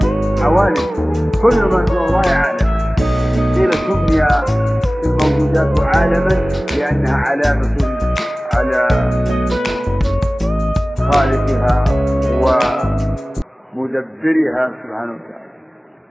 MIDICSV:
0, 0, Header, 1, 5, 480
1, 0, Start_track
1, 0, Tempo, 740741
1, 7, Time_signature, 4, 2, 24, 8
1, 8696, End_track
2, 0, Start_track
2, 0, Title_t, "Analog synth lead"
2, 0, Program_c, 0, 81
2, 20, Note_on_c, 0, 73, 104
2, 286, Note_off_c, 0, 73, 0
2, 286, Note_on_c, 0, 71, 104
2, 360, Note_off_c, 0, 71, 0
2, 396, Note_on_c, 0, 71, 96
2, 674, Note_off_c, 0, 71, 0
2, 701, Note_on_c, 0, 68, 58
2, 744, Note_on_c, 0, 69, 85
2, 754, Note_off_c, 0, 68, 0
2, 1216, Note_off_c, 0, 69, 0
2, 1228, Note_on_c, 0, 73, 100
2, 1672, Note_off_c, 0, 73, 0
2, 1705, Note_on_c, 0, 76, 108
2, 1920, Note_off_c, 0, 76, 0
2, 1948, Note_on_c, 0, 75, 102
2, 2162, Note_off_c, 0, 75, 0
2, 2187, Note_on_c, 0, 75, 112
2, 2830, Note_off_c, 0, 75, 0
2, 2862, Note_on_c, 0, 72, 71
2, 2904, Note_on_c, 0, 73, 98
2, 2913, Note_off_c, 0, 72, 0
2, 3140, Note_on_c, 0, 71, 89
2, 3150, Note_off_c, 0, 73, 0
2, 3620, Note_on_c, 0, 73, 88
2, 3629, Note_off_c, 0, 71, 0
2, 3695, Note_off_c, 0, 73, 0
2, 3703, Note_on_c, 0, 72, 61
2, 3746, Note_on_c, 0, 73, 96
2, 3756, Note_off_c, 0, 72, 0
2, 4463, Note_off_c, 0, 73, 0
2, 5066, Note_on_c, 0, 75, 104
2, 5511, Note_off_c, 0, 75, 0
2, 5548, Note_on_c, 0, 73, 92
2, 5787, Note_on_c, 0, 75, 102
2, 5797, Note_off_c, 0, 73, 0
2, 6017, Note_off_c, 0, 75, 0
2, 6030, Note_on_c, 0, 75, 88
2, 6142, Note_off_c, 0, 75, 0
2, 6164, Note_on_c, 0, 71, 94
2, 6476, Note_off_c, 0, 71, 0
2, 6507, Note_on_c, 0, 73, 88
2, 6721, Note_off_c, 0, 73, 0
2, 6752, Note_on_c, 0, 75, 109
2, 7086, Note_off_c, 0, 75, 0
2, 7124, Note_on_c, 0, 76, 105
2, 7351, Note_off_c, 0, 76, 0
2, 7351, Note_on_c, 0, 75, 105
2, 7472, Note_off_c, 0, 75, 0
2, 7472, Note_on_c, 0, 75, 103
2, 7707, Note_on_c, 0, 73, 101
2, 7717, Note_off_c, 0, 75, 0
2, 8177, Note_off_c, 0, 73, 0
2, 8182, Note_on_c, 0, 76, 93
2, 8629, Note_off_c, 0, 76, 0
2, 8696, End_track
3, 0, Start_track
3, 0, Title_t, "Grand piano"
3, 0, Program_c, 1, 0
3, 0, Control_c, 1, 64, 127
3, 0, Note_on_c, 1, 56, 66
3, 7, Note_on_c, 1, 63, 65
3, 14, Control_c, 1, 64, 0
3, 15, Note_on_c, 1, 66, 61
3, 22, Note_on_c, 1, 71, 79
3, 131, Control_c, 1, 64, 127
3, 202, Note_off_c, 1, 56, 0
3, 206, Note_off_c, 1, 63, 0
3, 210, Note_off_c, 1, 66, 0
3, 213, Note_off_c, 1, 71, 0
3, 241, Note_on_c, 1, 54, 69
3, 247, Note_on_c, 1, 63, 60
3, 256, Note_on_c, 1, 66, 62
3, 262, Note_on_c, 1, 71, 72
3, 952, Note_off_c, 1, 54, 0
3, 961, Note_on_c, 1, 54, 69
3, 967, Note_off_c, 1, 63, 0
3, 968, Note_on_c, 1, 64, 65
3, 971, Note_off_c, 1, 66, 0
3, 975, Note_off_c, 1, 71, 0
3, 976, Control_c, 1, 64, 0
3, 976, Note_on_c, 1, 80, 60
3, 984, Note_on_c, 1, 69, 81
3, 1089, Control_c, 1, 64, 127
3, 1747, Note_off_c, 1, 54, 0
3, 1750, Note_off_c, 1, 64, 0
3, 1754, Note_off_c, 1, 80, 0
3, 1758, Note_off_c, 1, 69, 0
3, 1923, Note_on_c, 1, 47, 71
3, 1929, Note_on_c, 1, 57, 67
3, 1936, Control_c, 1, 64, 0
3, 1937, Note_on_c, 1, 63, 63
3, 1944, Note_on_c, 1, 73, 79
3, 2055, Control_c, 1, 64, 127
3, 2124, Note_off_c, 1, 47, 0
3, 2127, Note_off_c, 1, 57, 0
3, 2131, Note_off_c, 1, 63, 0
3, 2134, Note_off_c, 1, 73, 0
3, 2161, Note_on_c, 1, 47, 66
3, 2169, Note_on_c, 1, 57, 62
3, 2175, Note_on_c, 1, 63, 60
3, 2182, Note_on_c, 1, 73, 73
3, 2947, Note_off_c, 1, 47, 0
3, 2951, Note_off_c, 1, 57, 0
3, 2954, Note_off_c, 1, 63, 0
3, 2957, Note_off_c, 1, 73, 0
3, 3362, Note_on_c, 1, 49, 72
3, 3368, Note_on_c, 1, 57, 65
3, 3374, Control_c, 1, 64, 0
3, 3374, Note_on_c, 1, 64, 60
3, 3379, Note_on_c, 1, 65, 65
3, 3385, Note_on_c, 1, 71, 80
3, 3509, Control_c, 1, 64, 127
3, 3762, Note_off_c, 1, 49, 0
3, 3765, Note_off_c, 1, 57, 0
3, 3768, Note_off_c, 1, 64, 0
3, 3771, Note_off_c, 1, 65, 0
3, 3773, Note_off_c, 1, 71, 0
3, 3845, Note_on_c, 1, 54, 73
3, 3851, Note_on_c, 1, 64, 62
3, 3854, Control_c, 1, 64, 0
3, 3859, Note_on_c, 1, 68, 63
3, 3866, Note_on_c, 1, 69, 78
3, 3965, Control_c, 1, 64, 127
3, 4045, Note_off_c, 1, 54, 0
3, 4048, Note_off_c, 1, 64, 0
3, 4052, Note_off_c, 1, 68, 0
3, 4055, Note_off_c, 1, 69, 0
3, 4087, Note_on_c, 1, 54, 70
3, 4095, Note_on_c, 1, 64, 66
3, 4102, Note_on_c, 1, 68, 60
3, 4108, Note_on_c, 1, 71, 72
3, 4869, Note_off_c, 1, 54, 0
3, 4873, Note_off_c, 1, 64, 0
3, 4877, Note_off_c, 1, 68, 0
3, 4880, Note_off_c, 1, 71, 0
3, 5763, Note_on_c, 1, 47, 73
3, 5768, Note_on_c, 1, 57, 66
3, 5776, Control_c, 1, 64, 0
3, 5776, Note_on_c, 1, 73, 70
3, 5783, Note_on_c, 1, 75, 86
3, 5895, Control_c, 1, 64, 127
3, 5964, Note_off_c, 1, 47, 0
3, 5966, Note_off_c, 1, 57, 0
3, 5970, Note_off_c, 1, 73, 0
3, 5974, Note_off_c, 1, 75, 0
3, 6003, Note_on_c, 1, 47, 73
3, 6010, Note_on_c, 1, 57, 59
3, 6019, Note_on_c, 1, 73, 63
3, 6025, Note_on_c, 1, 75, 81
3, 6787, Note_off_c, 1, 47, 0
3, 6791, Note_off_c, 1, 57, 0
3, 6795, Note_off_c, 1, 73, 0
3, 6798, Note_off_c, 1, 75, 0
3, 7201, Note_on_c, 1, 56, 74
3, 7208, Note_on_c, 1, 66, 64
3, 7215, Note_on_c, 1, 72, 67
3, 7216, Control_c, 1, 64, 0
3, 7223, Note_on_c, 1, 76, 82
3, 7316, Control_c, 1, 64, 127
3, 7601, Note_off_c, 1, 56, 0
3, 7605, Note_off_c, 1, 66, 0
3, 7609, Note_off_c, 1, 72, 0
3, 7613, Note_off_c, 1, 76, 0
3, 7683, Note_on_c, 1, 49, 75
3, 7689, Note_on_c, 1, 61, 69
3, 7694, Control_c, 1, 64, 0
3, 7696, Note_on_c, 1, 71, 67
3, 7703, Note_on_c, 1, 76, 84
3, 7811, Control_c, 1, 64, 127
3, 7884, Note_off_c, 1, 49, 0
3, 7887, Note_off_c, 1, 61, 0
3, 7890, Note_off_c, 1, 71, 0
3, 7894, Note_off_c, 1, 76, 0
3, 7922, Note_on_c, 1, 49, 64
3, 7927, Note_on_c, 1, 61, 64
3, 7936, Note_on_c, 1, 71, 62
3, 7943, Note_on_c, 1, 75, 58
3, 7981, Note_off_c, 1, 75, 0
3, 7984, Note_on_c, 1, 76, 81
3, 8696, Note_off_c, 1, 49, 0
3, 8696, Note_off_c, 1, 61, 0
3, 8696, Note_off_c, 1, 71, 0
3, 8696, Note_off_c, 1, 76, 0
3, 8696, End_track
4, 0, Start_track
4, 0, Title_t, "Analog synth bass"
4, 0, Program_c, 2, 38
4, 13, Note_on_c, 2, 32, 108
4, 433, Note_off_c, 2, 32, 0
4, 503, Note_on_c, 2, 39, 46
4, 551, Note_off_c, 2, 39, 0
4, 632, Note_on_c, 2, 39, 93
4, 837, Note_off_c, 2, 39, 0
4, 982, Note_on_c, 2, 30, 105
4, 1091, Note_off_c, 2, 30, 0
4, 1113, Note_on_c, 2, 32, 84
4, 1202, Note_off_c, 2, 32, 0
4, 1353, Note_on_c, 2, 33, 99
4, 1442, Note_off_c, 2, 33, 0
4, 1464, Note_on_c, 2, 30, 89
4, 1572, Note_off_c, 2, 30, 0
4, 1696, Note_on_c, 2, 33, 79
4, 1903, Note_off_c, 2, 33, 0
4, 1936, Note_on_c, 2, 35, 116
4, 2354, Note_off_c, 2, 35, 0
4, 2424, Note_on_c, 2, 30, 48
4, 2472, Note_off_c, 2, 30, 0
4, 2553, Note_on_c, 2, 30, 91
4, 2757, Note_off_c, 2, 30, 0
4, 2902, Note_on_c, 2, 33, 96
4, 3106, Note_off_c, 2, 33, 0
4, 3273, Note_on_c, 2, 35, 85
4, 3362, Note_off_c, 2, 35, 0
4, 3380, Note_on_c, 2, 37, 95
4, 3797, Note_off_c, 2, 37, 0
4, 3854, Note_on_c, 2, 30, 102
4, 4273, Note_off_c, 2, 30, 0
4, 4342, Note_on_c, 2, 37, 51
4, 4391, Note_off_c, 2, 37, 0
4, 4475, Note_on_c, 2, 37, 88
4, 4679, Note_off_c, 2, 37, 0
4, 4822, Note_on_c, 2, 33, 92
4, 5026, Note_off_c, 2, 33, 0
4, 5195, Note_on_c, 2, 35, 93
4, 5283, Note_off_c, 2, 35, 0
4, 5775, Note_on_c, 2, 35, 109
4, 6194, Note_off_c, 2, 35, 0
4, 6262, Note_on_c, 2, 30, 47
4, 6311, Note_off_c, 2, 30, 0
4, 6393, Note_on_c, 2, 30, 100
4, 6597, Note_off_c, 2, 30, 0
4, 6742, Note_on_c, 2, 33, 91
4, 6946, Note_off_c, 2, 33, 0
4, 7114, Note_on_c, 2, 35, 100
4, 7203, Note_off_c, 2, 35, 0
4, 7223, Note_on_c, 2, 32, 99
4, 7695, Note_on_c, 2, 37, 103
4, 7705, Note_off_c, 2, 32, 0
4, 8114, Note_off_c, 2, 37, 0
4, 8184, Note_on_c, 2, 32, 51
4, 8233, Note_off_c, 2, 32, 0
4, 8315, Note_on_c, 2, 32, 93
4, 8519, Note_off_c, 2, 32, 0
4, 8661, Note_on_c, 2, 28, 95
4, 8696, Note_off_c, 2, 28, 0
4, 8696, End_track
5, 0, Start_track
5, 0, Title_t, "Drums"
5, 4, Note_on_c, 9, 42, 81
5, 6, Note_on_c, 9, 36, 98
5, 11, Note_on_c, 9, 82, 61
5, 69, Note_off_c, 9, 42, 0
5, 71, Note_off_c, 9, 36, 0
5, 76, Note_off_c, 9, 82, 0
5, 145, Note_on_c, 9, 82, 38
5, 209, Note_off_c, 9, 82, 0
5, 234, Note_on_c, 9, 42, 63
5, 246, Note_on_c, 9, 82, 44
5, 299, Note_off_c, 9, 42, 0
5, 310, Note_off_c, 9, 82, 0
5, 372, Note_on_c, 9, 82, 43
5, 436, Note_off_c, 9, 82, 0
5, 489, Note_on_c, 9, 42, 75
5, 492, Note_on_c, 9, 26, 57
5, 492, Note_on_c, 9, 82, 62
5, 501, Note_on_c, 9, 37, 93
5, 554, Note_off_c, 9, 42, 0
5, 557, Note_off_c, 9, 26, 0
5, 557, Note_off_c, 9, 82, 0
5, 566, Note_off_c, 9, 37, 0
5, 613, Note_on_c, 9, 82, 33
5, 678, Note_off_c, 9, 82, 0
5, 740, Note_on_c, 9, 82, 45
5, 742, Note_on_c, 9, 42, 59
5, 805, Note_off_c, 9, 82, 0
5, 807, Note_off_c, 9, 42, 0
5, 863, Note_on_c, 9, 82, 47
5, 866, Note_on_c, 9, 36, 78
5, 928, Note_off_c, 9, 82, 0
5, 930, Note_off_c, 9, 36, 0
5, 976, Note_on_c, 9, 42, 94
5, 976, Note_on_c, 9, 82, 58
5, 1041, Note_off_c, 9, 42, 0
5, 1041, Note_off_c, 9, 82, 0
5, 1107, Note_on_c, 9, 82, 36
5, 1172, Note_off_c, 9, 82, 0
5, 1212, Note_on_c, 9, 42, 58
5, 1214, Note_on_c, 9, 36, 82
5, 1277, Note_off_c, 9, 42, 0
5, 1279, Note_off_c, 9, 36, 0
5, 1344, Note_on_c, 9, 82, 46
5, 1409, Note_off_c, 9, 82, 0
5, 1445, Note_on_c, 9, 42, 78
5, 1450, Note_on_c, 9, 26, 64
5, 1450, Note_on_c, 9, 82, 60
5, 1467, Note_on_c, 9, 37, 96
5, 1510, Note_off_c, 9, 42, 0
5, 1515, Note_off_c, 9, 26, 0
5, 1515, Note_off_c, 9, 82, 0
5, 1532, Note_off_c, 9, 37, 0
5, 1580, Note_on_c, 9, 82, 39
5, 1645, Note_off_c, 9, 82, 0
5, 1673, Note_on_c, 9, 42, 59
5, 1690, Note_on_c, 9, 36, 77
5, 1738, Note_off_c, 9, 42, 0
5, 1754, Note_off_c, 9, 36, 0
5, 1809, Note_on_c, 9, 82, 42
5, 1874, Note_off_c, 9, 82, 0
5, 1928, Note_on_c, 9, 36, 99
5, 1930, Note_on_c, 9, 49, 91
5, 1934, Note_on_c, 9, 82, 58
5, 1993, Note_off_c, 9, 36, 0
5, 1995, Note_off_c, 9, 49, 0
5, 1998, Note_off_c, 9, 82, 0
5, 2066, Note_on_c, 9, 82, 40
5, 2130, Note_off_c, 9, 82, 0
5, 2156, Note_on_c, 9, 42, 60
5, 2167, Note_on_c, 9, 82, 44
5, 2221, Note_off_c, 9, 42, 0
5, 2232, Note_off_c, 9, 82, 0
5, 2291, Note_on_c, 9, 82, 47
5, 2298, Note_on_c, 9, 42, 33
5, 2355, Note_off_c, 9, 82, 0
5, 2363, Note_off_c, 9, 42, 0
5, 2409, Note_on_c, 9, 42, 79
5, 2411, Note_on_c, 9, 26, 63
5, 2411, Note_on_c, 9, 82, 59
5, 2417, Note_off_c, 9, 26, 0
5, 2417, Note_on_c, 9, 26, 73
5, 2421, Note_on_c, 9, 38, 93
5, 2473, Note_off_c, 9, 42, 0
5, 2476, Note_off_c, 9, 82, 0
5, 2482, Note_off_c, 9, 26, 0
5, 2486, Note_off_c, 9, 38, 0
5, 2532, Note_on_c, 9, 82, 35
5, 2597, Note_off_c, 9, 82, 0
5, 2645, Note_on_c, 9, 36, 84
5, 2655, Note_on_c, 9, 82, 49
5, 2661, Note_on_c, 9, 42, 59
5, 2663, Note_on_c, 9, 38, 33
5, 2710, Note_off_c, 9, 36, 0
5, 2720, Note_off_c, 9, 82, 0
5, 2726, Note_off_c, 9, 42, 0
5, 2728, Note_off_c, 9, 38, 0
5, 2781, Note_on_c, 9, 82, 44
5, 2786, Note_on_c, 9, 36, 73
5, 2793, Note_on_c, 9, 38, 29
5, 2845, Note_off_c, 9, 82, 0
5, 2851, Note_off_c, 9, 36, 0
5, 2857, Note_off_c, 9, 38, 0
5, 2892, Note_on_c, 9, 82, 59
5, 2897, Note_on_c, 9, 42, 92
5, 2956, Note_off_c, 9, 82, 0
5, 2962, Note_off_c, 9, 42, 0
5, 3024, Note_on_c, 9, 82, 40
5, 3089, Note_off_c, 9, 82, 0
5, 3119, Note_on_c, 9, 82, 39
5, 3132, Note_on_c, 9, 42, 63
5, 3133, Note_on_c, 9, 36, 82
5, 3184, Note_off_c, 9, 82, 0
5, 3197, Note_off_c, 9, 42, 0
5, 3198, Note_off_c, 9, 36, 0
5, 3260, Note_on_c, 9, 82, 48
5, 3325, Note_off_c, 9, 82, 0
5, 3363, Note_on_c, 9, 42, 82
5, 3367, Note_on_c, 9, 26, 63
5, 3367, Note_on_c, 9, 82, 64
5, 3381, Note_off_c, 9, 26, 0
5, 3381, Note_on_c, 9, 26, 77
5, 3385, Note_on_c, 9, 38, 93
5, 3428, Note_off_c, 9, 42, 0
5, 3432, Note_off_c, 9, 82, 0
5, 3446, Note_off_c, 9, 26, 0
5, 3450, Note_off_c, 9, 38, 0
5, 3496, Note_on_c, 9, 82, 42
5, 3561, Note_off_c, 9, 82, 0
5, 3592, Note_on_c, 9, 42, 65
5, 3603, Note_on_c, 9, 82, 47
5, 3657, Note_off_c, 9, 42, 0
5, 3668, Note_off_c, 9, 82, 0
5, 3726, Note_on_c, 9, 82, 46
5, 3738, Note_on_c, 9, 36, 82
5, 3791, Note_off_c, 9, 82, 0
5, 3803, Note_off_c, 9, 36, 0
5, 3845, Note_on_c, 9, 42, 78
5, 3847, Note_on_c, 9, 36, 102
5, 3853, Note_on_c, 9, 82, 59
5, 3910, Note_off_c, 9, 42, 0
5, 3912, Note_off_c, 9, 36, 0
5, 3918, Note_off_c, 9, 82, 0
5, 3981, Note_on_c, 9, 82, 38
5, 4046, Note_off_c, 9, 82, 0
5, 4077, Note_on_c, 9, 42, 62
5, 4084, Note_on_c, 9, 82, 50
5, 4086, Note_on_c, 9, 36, 83
5, 4141, Note_off_c, 9, 42, 0
5, 4148, Note_off_c, 9, 82, 0
5, 4151, Note_off_c, 9, 36, 0
5, 4210, Note_on_c, 9, 82, 48
5, 4231, Note_on_c, 9, 38, 35
5, 4275, Note_off_c, 9, 82, 0
5, 4296, Note_off_c, 9, 38, 0
5, 4328, Note_on_c, 9, 42, 76
5, 4329, Note_on_c, 9, 26, 58
5, 4329, Note_on_c, 9, 82, 61
5, 4337, Note_off_c, 9, 26, 0
5, 4337, Note_on_c, 9, 26, 71
5, 4341, Note_on_c, 9, 38, 92
5, 4393, Note_off_c, 9, 42, 0
5, 4393, Note_off_c, 9, 82, 0
5, 4401, Note_off_c, 9, 26, 0
5, 4405, Note_off_c, 9, 38, 0
5, 4446, Note_on_c, 9, 82, 34
5, 4511, Note_off_c, 9, 82, 0
5, 4573, Note_on_c, 9, 82, 44
5, 4581, Note_on_c, 9, 42, 56
5, 4638, Note_off_c, 9, 82, 0
5, 4646, Note_off_c, 9, 42, 0
5, 4700, Note_on_c, 9, 82, 48
5, 4764, Note_off_c, 9, 82, 0
5, 4811, Note_on_c, 9, 82, 59
5, 4817, Note_on_c, 9, 42, 89
5, 4876, Note_off_c, 9, 82, 0
5, 4882, Note_off_c, 9, 42, 0
5, 4944, Note_on_c, 9, 82, 38
5, 5009, Note_off_c, 9, 82, 0
5, 5043, Note_on_c, 9, 82, 41
5, 5052, Note_on_c, 9, 42, 62
5, 5053, Note_on_c, 9, 36, 91
5, 5108, Note_off_c, 9, 82, 0
5, 5117, Note_off_c, 9, 42, 0
5, 5118, Note_off_c, 9, 36, 0
5, 5181, Note_on_c, 9, 42, 34
5, 5185, Note_on_c, 9, 82, 48
5, 5246, Note_off_c, 9, 42, 0
5, 5250, Note_off_c, 9, 82, 0
5, 5282, Note_on_c, 9, 42, 78
5, 5293, Note_on_c, 9, 26, 70
5, 5293, Note_on_c, 9, 82, 67
5, 5301, Note_off_c, 9, 26, 0
5, 5301, Note_on_c, 9, 26, 75
5, 5305, Note_on_c, 9, 38, 94
5, 5347, Note_off_c, 9, 42, 0
5, 5358, Note_off_c, 9, 82, 0
5, 5366, Note_off_c, 9, 26, 0
5, 5370, Note_off_c, 9, 38, 0
5, 5421, Note_on_c, 9, 82, 38
5, 5485, Note_off_c, 9, 82, 0
5, 5512, Note_on_c, 9, 42, 63
5, 5526, Note_on_c, 9, 82, 48
5, 5529, Note_on_c, 9, 36, 86
5, 5577, Note_off_c, 9, 42, 0
5, 5590, Note_off_c, 9, 82, 0
5, 5594, Note_off_c, 9, 36, 0
5, 5652, Note_on_c, 9, 82, 43
5, 5661, Note_on_c, 9, 42, 33
5, 5717, Note_off_c, 9, 82, 0
5, 5726, Note_off_c, 9, 42, 0
5, 5766, Note_on_c, 9, 42, 82
5, 5767, Note_on_c, 9, 36, 99
5, 5777, Note_on_c, 9, 82, 58
5, 5831, Note_off_c, 9, 42, 0
5, 5832, Note_off_c, 9, 36, 0
5, 5842, Note_off_c, 9, 82, 0
5, 5905, Note_on_c, 9, 82, 42
5, 5970, Note_off_c, 9, 82, 0
5, 5996, Note_on_c, 9, 42, 64
5, 6010, Note_on_c, 9, 82, 47
5, 6061, Note_off_c, 9, 42, 0
5, 6074, Note_off_c, 9, 82, 0
5, 6135, Note_on_c, 9, 82, 50
5, 6152, Note_on_c, 9, 38, 34
5, 6200, Note_off_c, 9, 82, 0
5, 6216, Note_off_c, 9, 38, 0
5, 6249, Note_on_c, 9, 42, 69
5, 6253, Note_on_c, 9, 26, 61
5, 6253, Note_on_c, 9, 82, 62
5, 6258, Note_off_c, 9, 26, 0
5, 6258, Note_on_c, 9, 26, 82
5, 6262, Note_on_c, 9, 38, 97
5, 6314, Note_off_c, 9, 42, 0
5, 6318, Note_off_c, 9, 82, 0
5, 6322, Note_off_c, 9, 26, 0
5, 6326, Note_off_c, 9, 38, 0
5, 6374, Note_on_c, 9, 82, 33
5, 6439, Note_off_c, 9, 82, 0
5, 6485, Note_on_c, 9, 36, 84
5, 6498, Note_on_c, 9, 82, 47
5, 6500, Note_on_c, 9, 42, 60
5, 6502, Note_on_c, 9, 38, 31
5, 6550, Note_off_c, 9, 36, 0
5, 6563, Note_off_c, 9, 82, 0
5, 6565, Note_off_c, 9, 42, 0
5, 6567, Note_off_c, 9, 38, 0
5, 6622, Note_on_c, 9, 82, 47
5, 6626, Note_on_c, 9, 36, 83
5, 6687, Note_off_c, 9, 82, 0
5, 6691, Note_off_c, 9, 36, 0
5, 6733, Note_on_c, 9, 82, 64
5, 6737, Note_on_c, 9, 42, 95
5, 6798, Note_off_c, 9, 82, 0
5, 6802, Note_off_c, 9, 42, 0
5, 6867, Note_on_c, 9, 82, 38
5, 6932, Note_off_c, 9, 82, 0
5, 6964, Note_on_c, 9, 82, 43
5, 6972, Note_on_c, 9, 42, 62
5, 6974, Note_on_c, 9, 36, 89
5, 7029, Note_off_c, 9, 82, 0
5, 7037, Note_off_c, 9, 42, 0
5, 7038, Note_off_c, 9, 36, 0
5, 7101, Note_on_c, 9, 42, 34
5, 7105, Note_on_c, 9, 82, 48
5, 7166, Note_off_c, 9, 42, 0
5, 7170, Note_off_c, 9, 82, 0
5, 7203, Note_on_c, 9, 42, 79
5, 7211, Note_on_c, 9, 26, 67
5, 7211, Note_on_c, 9, 82, 69
5, 7221, Note_off_c, 9, 26, 0
5, 7221, Note_on_c, 9, 26, 76
5, 7225, Note_on_c, 9, 38, 93
5, 7268, Note_off_c, 9, 42, 0
5, 7276, Note_off_c, 9, 82, 0
5, 7286, Note_off_c, 9, 26, 0
5, 7290, Note_off_c, 9, 38, 0
5, 7338, Note_on_c, 9, 82, 40
5, 7403, Note_off_c, 9, 82, 0
5, 7433, Note_on_c, 9, 42, 65
5, 7443, Note_on_c, 9, 82, 45
5, 7498, Note_off_c, 9, 42, 0
5, 7508, Note_off_c, 9, 82, 0
5, 7567, Note_on_c, 9, 82, 47
5, 7579, Note_on_c, 9, 36, 88
5, 7632, Note_off_c, 9, 82, 0
5, 7643, Note_off_c, 9, 36, 0
5, 7686, Note_on_c, 9, 42, 76
5, 7687, Note_on_c, 9, 36, 104
5, 7691, Note_on_c, 9, 82, 59
5, 7750, Note_off_c, 9, 42, 0
5, 7752, Note_off_c, 9, 36, 0
5, 7756, Note_off_c, 9, 82, 0
5, 7821, Note_on_c, 9, 82, 42
5, 7886, Note_off_c, 9, 82, 0
5, 7916, Note_on_c, 9, 42, 60
5, 7924, Note_on_c, 9, 82, 45
5, 7981, Note_off_c, 9, 42, 0
5, 7989, Note_off_c, 9, 82, 0
5, 8050, Note_on_c, 9, 82, 47
5, 8071, Note_on_c, 9, 38, 36
5, 8115, Note_off_c, 9, 82, 0
5, 8135, Note_off_c, 9, 38, 0
5, 8167, Note_on_c, 9, 42, 69
5, 8168, Note_on_c, 9, 26, 60
5, 8168, Note_on_c, 9, 82, 57
5, 8176, Note_off_c, 9, 26, 0
5, 8176, Note_on_c, 9, 26, 77
5, 8180, Note_on_c, 9, 38, 103
5, 8232, Note_off_c, 9, 42, 0
5, 8233, Note_off_c, 9, 82, 0
5, 8241, Note_off_c, 9, 26, 0
5, 8245, Note_off_c, 9, 38, 0
5, 8287, Note_on_c, 9, 82, 34
5, 8352, Note_off_c, 9, 82, 0
5, 8412, Note_on_c, 9, 82, 45
5, 8420, Note_on_c, 9, 42, 58
5, 8477, Note_off_c, 9, 82, 0
5, 8485, Note_off_c, 9, 42, 0
5, 8531, Note_on_c, 9, 42, 30
5, 8537, Note_on_c, 9, 82, 46
5, 8596, Note_off_c, 9, 42, 0
5, 8602, Note_off_c, 9, 82, 0
5, 8650, Note_on_c, 9, 82, 61
5, 8696, Note_off_c, 9, 82, 0
5, 8696, End_track
0, 0, End_of_file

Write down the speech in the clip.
عوالم كل ما سوى الله عالم. قيل سمي في الموجودات عالما لأنها علامة على خالقها ومدبرها سبحانه وتعالى.